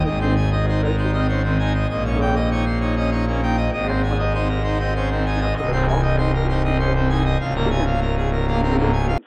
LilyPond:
<<
  \new Staff \with { instrumentName = "Pipe organ" } { \time 3/4 \key aes \major \tempo 4 = 98 <aes, ees''>16 <c' c''>16 aes''16 ees''16 <ees' c''>16 bes'16 <ees' c''>16 <c' ees''>16 <des' c''>16 <ees c'>16 <ees' aes''>16 ees''16 | <bes, ees''>16 <des' des''>16 g''16 ees''16 <ees' des''>16 c''16 <ees' des''>16 <des' ees''>16 <ees' des''>16 <bes des'>16 <ees' g''>16 ees''16 | <aes, ees''>16 <c' c''>16 aes''16 ees''16 <ees' c''>16 bes'16 <ees' c''>16 <c' ees''>16 <des' c''>16 <ees c'>16 <ees' aes''>16 ees''16 | <c, ees''>16 <c' c''>16 aes''16 ees''16 <ees' c''>16 bes'16 <ees' c''>16 <c' ees''>16 <des' c''>16 <c c'>16 <ees' aes''>16 ees''16 |
<des, f''>16 <bes bes'>16 aes''16 f''16 bes'16 aes'16 bes'16 <bes f''>16 <c' bes'>16 <aes, bes>16 aes''16 f''16 | }
  \new Staff \with { instrumentName = "Pipe organ" } { \clef bass \time 3/4 \key aes \major aes,,2. | bes,,2. | aes,,2. | c,,2. |
des,,2. | }
>>